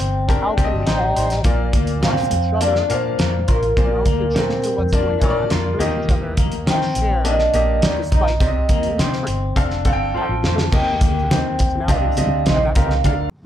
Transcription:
Already playing: clean electric guitar C4, vibraphone G5
0.00 fingered electric bass G1
0.28 grand piano C4 G4 A#4, clean electric guitar D4, kick, closed hi-hat
0.57 fingered electric bass C2, grand piano C4 G4 D5, kick, closed hi-hat
0.64 grand piano D#5
0.72 fingered electric bass G1
0.86 fingered electric bass A1, clean electric guitar D#4 G4 C5, snare, closed hi-hat
1.15 fingered electric bass A1, clean electric guitar D#4 G4 C5, closed hi-hat
1.30 snare, closed hi-hat
1.44 fingered electric bass A#1, grand piano A#2 A#3 F4 D5, kick, closed hi-hat
1.73 fingered electric bass D2, clean electric guitar A#3, kick, closed hi-hat
1.87 closed hi-hat
2.02 fingered electric bass A#2, clean electric guitar C4 D4 F4 A#4, vibraphone F5, snare, closed hi-hat
2.17 snare
2.31 fingered electric bass F2, closed hi-hat
2.61 grand piano A#3 F4 D5, clean electric guitar D4, vibraphone D5, closed hi-hat
2.75 snare
2.89 fingered electric bass A#2, grand piano A#3 F4 F5, vibraphone C5, closed hi-hat
3.18 fingered electric bass F2, clean electric guitar D4 F4 A#4, snare, closed hi-hat
3.47 fingered electric bass A1, clean electric guitar D4 F4 A#4, vibraphone A#4, kick, closed hi-hat
3.63 closed hi-hat
3.77 fingered electric bass A#1, grand piano A#2 A#3 F4 C5, kick, closed hi-hat
3.84 grand piano D5
4.05 fingered electric bass D2, clean electric guitar A#3, kick, closed hi-hat
4.35 fingered electric bass A#2, clean electric guitar C4 D4 F4 A#4, snare, closed hi-hat
4.50 snare
4.64 closed hi-hat
4.78 fingered electric bass F2
4.93 grand piano A#3 F4 D5, clean electric guitar D4, kick, closed hi-hat
5.21 fingered electric bass A#2, grand piano A#3 F4 C#5, kick, closed hi-hat
5.30 grand piano D5
5.50 fingered electric bass F2, clean electric guitar D4 F4 A#4, snare, closed hi-hat
5.79 fingered electric bass D#2, grand piano D#3 A#3 G4 D#5, clean electric guitar D#4 G4 A#4, closed hi-hat
6.09 kick, closed hi-hat
6.37 fingered electric bass D#2, clean electric guitar A#3, kick, closed hi-hat
6.52 closed hi-hat
6.66 fingered electric bass D#3, clean electric guitar C4 D#4 G4 A#4, snare, closed hi-hat
6.71 vibraphone G5
6.81 snare
6.95 fingered electric bass A#1, closed hi-hat
7.24 grand piano A#3 G4 D#5, clean electric guitar D4, closed hi-hat
7.29 vibraphone D#5
7.39 snare
7.54 fingered electric bass A#1, grand piano A#3 G4 D#5, closed hi-hat
7.82 fingered electric bass D#2, clean electric guitar D#4 G4 A#4, vibraphone D5, snare, closed hi-hat
8.11 fingered electric bass A#1, clean electric guitar D#4 G4 A#4, vibraphone D#5, kick, closed hi-hat
8.27 snare
8.40 fingered electric bass C2, grand piano C3 C4 G4 D5, kick, closed hi-hat
8.48 grand piano D#5
8.69 fingered electric bass D#2, clean electric guitar A#3, kick, closed hi-hat
8.83 closed hi-hat
8.98 fingered electric bass C3, clean electric guitar C4 D#4 G4 C5, snare, closed hi-hat
9.13 snare
9.27 fingered electric bass G1, closed hi-hat
9.56 fingered electric bass F1, grand piano C4 A4 F5, clean electric guitar D4, kick, closed hi-hat
9.70 snare
9.85 fingered electric bass G1, grand piano C4 A4 F#5, vibraphone F5, kick, closed hi-hat
9.93 grand piano G5
10.14 clean electric guitar F4 A4 C5, vibraphone A5, muted fingered electric bass stroke
10.29 fingered electric bass A1
10.43 fingered electric bass F2, clean electric guitar F4 A4 C5, snare
10.58 snare
10.72 fingered electric bass D#2, grand piano D#3 A#3 G4 D#5, vibraphone G5, kick, crash, muted conga
11.01 fingered electric bass D2, clean electric guitar A#3, kick, closed hi-hat, muted conga
11.30 fingered electric bass D#2, clean electric guitar A#3 C4 D#4 G4, snare, closed hi-hat, high conga
11.59 kick, closed hi-hat
11.76 fingered electric bass D#2
11.88 fingered electric bass C2, grand piano C3 C4 G4 D#5, clean electric guitar D4, vibraphone F5, kick, closed hi-hat, muted conga
12.17 fingered electric bass D2, grand piano C4 G4 D#5, closed hi-hat, muted conga
12.46 fingered electric bass A#1, clean electric guitar D#4 G4 C5, vibraphone D#5, snare, closed hi-hat, high conga
12.75 fingered electric bass C2, grand piano C4 G4 A#4, clean electric guitar D#4, vibraphone F5, kick, closed hi-hat, high conga
12.90 snare, high conga
13.04 fingered electric bass D2, grand piano D3 D4 A#4 F5, kick, closed hi-hat, muted conga

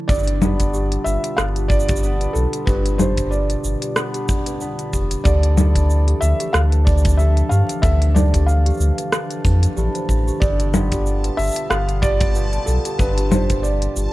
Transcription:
Already playing: hammered dulcimer D3 D4 E4 A4
0.08 sub bass G1, hammered dulcimer G2, ambient pad B2 D3 G3 F4, felt piano D5, kick, shaker
0.14 shaker
0.19 shaker
0.23 shaker
0.27 closed hi-hat, shaker
0.41 hammered dulcimer B3 D4 B4, celesta G4, low conga, shaker
0.60 kick, closed hi-hat, shaker
0.73 celesta G4, shaker
0.92 closed hi-hat, shaker
1.04 sub bass G1, celesta B4, felt piano E5, shaker
1.24 closed hi-hat, shaker
1.37 sub bass G1, hammered dulcimer B3 D4 B4, felt piano F5, cross-stick, shaker
1.56 celesta G4, closed hi-hat, shaker
1.68 felt piano D5, kick, shaker
1.80 shaker
1.88 celesta G4, kick, closed hi-hat, shaker
1.96 shaker
2.02 hammered dulcimer B3 D4 B4, shaker
2.20 celesta B4, closed hi-hat, shaker
2.33 sub bass B1, felt piano A4, shaker
2.53 closed hi-hat, shaker
2.66 sub bass G1, hammered dulcimer G2, celesta G4, felt piano B4, kick, shaker
2.86 closed hi-hat, shaker
2.98 hammered dulcimer D4, celesta G4, felt piano C5, low conga, shaker
3.18 kick, closed hi-hat, shaker
3.31 celesta B4, felt piano D5, shaker
3.50 closed hi-hat, shaker
3.64 sub bass G1, shaker
3.82 celesta G4, closed hi-hat, shaker
3.96 hammered dulcimer B3 D4 B4, cross-stick, shaker
4.14 celesta G4, closed hi-hat, shaker
4.29 kick, shaker
4.46 celesta B4, closed hi-hat, shaker
4.61 hammered dulcimer B3 D4 B4, shaker
4.79 closed hi-hat, shaker
4.93 sub bass F1, celesta G4, kick, shaker
5.11 closed hi-hat, shaker
5.24 sub bass D2, hammered dulcimer D3, ambient pad E3 F3 A3, celesta G4, felt piano D5, kick, shaker
5.43 closed hi-hat, shaker
5.57 hammered dulcimer D4 E4 A4, celesta B4, low conga, shaker
5.75 kick, closed hi-hat, shaker
5.90 shaker
6.07 celesta G4, closed hi-hat, shaker
6.21 sub bass D2, felt piano E5, shaker
6.40 celesta G4, closed hi-hat, shaker
6.53 sub bass D2, hammered dulcimer D4 A4, felt piano F5, cross-stick, shaker
6.72 celesta B4, closed hi-hat, shaker
6.85 felt piano D5, kick, shaker
6.98 shaker
7.05 kick, closed hi-hat, shaker
7.09 shaker
7.17 hammered dulcimer D4 A4, celesta G4, felt piano E5, shaker
7.37 closed hi-hat, shaker
7.49 sub bass G2, celesta G4, felt piano F5, shaker
7.69 closed hi-hat, shaker
7.82 sub bass D2, hammered dulcimer D3, celesta B4, felt piano E5, kick, shaker
8.02 closed hi-hat, shaker
8.14 hammered dulcimer D4 A4, felt piano D5, low conga, shaker
8.33 celesta G4, kick, closed hi-hat, shaker
8.47 felt piano F5, shaker
8.66 celesta G4, closed hi-hat, shaker
8.70 shaker
8.74 shaker
8.77 sub bass D2, shaker
8.81 shaker
8.98 celesta B4, closed hi-hat, shaker
9.12 hammered dulcimer D4 A4, cross-stick, shaker
9.30 closed hi-hat, shaker
9.45 sub bass F2, celesta B4, kick, shaker
9.63 closed hi-hat, shaker
9.76 sub bass A1, hammered dulcimer D4 E4 A4, celesta G4, shaker
9.95 celesta C5, closed hi-hat, shaker
10.09 sub bass A1, kick, shaker
10.27 celesta G4, shaker
10.40 sub bass G1, hammered dulcimer G2, ambient pad B2 G3 F4, felt piano D5, synth texture A5, kick, shaker
10.60 celesta G4, closed hi-hat, shaker
10.74 hammered dulcimer B3 F4 G4, low conga, shaker
10.92 celesta G4, kick, closed hi-hat, shaker
11.06 shaker
11.24 celesta B4, closed hi-hat, shaker
11.37 sub bass G1, felt piano E5, shaker
11.41 shaker
11.44 shaker
11.46 shaker
11.49 shaker
11.51 shaker
11.54 closed hi-hat, shaker
11.57 shaker
11.70 sub bass G1, hammered dulcimer B3 F4 G4, celesta G4, felt piano F5, cross-stick, shaker
11.89 closed hi-hat, shaker
12.02 celesta G4, felt piano D5, kick, shaker
12.21 kick, closed hi-hat, shaker
12.35 hammered dulcimer B3 F4 G4, celesta B4, shaker
12.53 closed hi-hat, shaker
12.66 sub bass B1, felt piano A4, shaker
12.85 celesta G4, closed hi-hat, shaker
12.98 sub bass G1, hammered dulcimer G2, felt piano B4, kick, shaker
13.17 celesta G4, closed hi-hat, shaker
13.31 hammered dulcimer F4 G4, felt piano C5, low conga, shaker
13.49 celesta B4, kick, closed hi-hat, shaker
13.63 felt piano D5, shaker
13.82 closed hi-hat, shaker
13.96 sub bass G1, celesta G4, shaker

